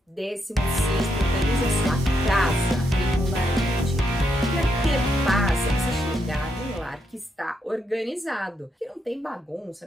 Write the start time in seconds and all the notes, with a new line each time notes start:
0.57 F1 F2 C3 F3, kick, open hi-hat
0.78 G#1 G#2 D#3 G#3 D#4 A#4, kick, open hi-hat
0.99 snare, open hi-hat
1.21 F1 F2 C3 F3 C4 G4, kick, open hi-hat
1.42 F#1 F#2 C#3 F#3, kick, open hi-hat
1.53 snare
1.64 G#1 G#2 D#3 G#3, open hi-hat
1.85 F1 F2 C3, snare, open hi-hat
2.06 F1 F2 C3 F3, kick
2.28 F#1 F#2 C#3 F#3, kick, open hi-hat
2.49 A#1 A#2 F3 A#3, open hi-hat
2.70 F2 C3, snare, open hi-hat
2.92 B1 B2 F#3 B3, kick, open hi-hat
3.13 F1 F2 C3, kick, open hi-hat
3.25 snare
3.35 F1 F2 C3 F3, open hi-hat
3.56 A#1 A#2 F3 A#3, snare, open hi-hat
3.78 F1 F2 C3, open hi-hat
3.99 A#1 A#2 F3 A#3, kick, open hi-hat
4.20 C#2 C#3 G#3 C#4 G#4 D#5, kick, open hi-hat
4.42 snare, open hi-hat
4.63 A#1 A#2 F3 A#3 F4 C5, kick, open hi-hat
4.84 B1 B2 F#3 B3, kick, open hi-hat
4.96 snare
5.06 C#2 C#3 G#3 C#4, open hi-hat
5.27 A#1 A#2 F3, snare, open hi-hat
5.48 A#1 A#2 F3 A#3, kick, open hi-hat
5.70 B1 B2 F#3 B3, kick, open hi-hat
5.91 D#2 D#3 A#3 D#4, open hi-hat
6.14 A#1 A#2 F3, snare, open hi-hat
6.33 B1 B2 F#3 B3 F#4 C#5, kick, open hi-hat
6.57 open hi-hat
6.77 A#1 A#2 F3 A#3 F4 C5, kick
7.00 snare
7.10 high tom
7.20 G#2 G#3 D#4 G#4, mid tom
7.32 floor tom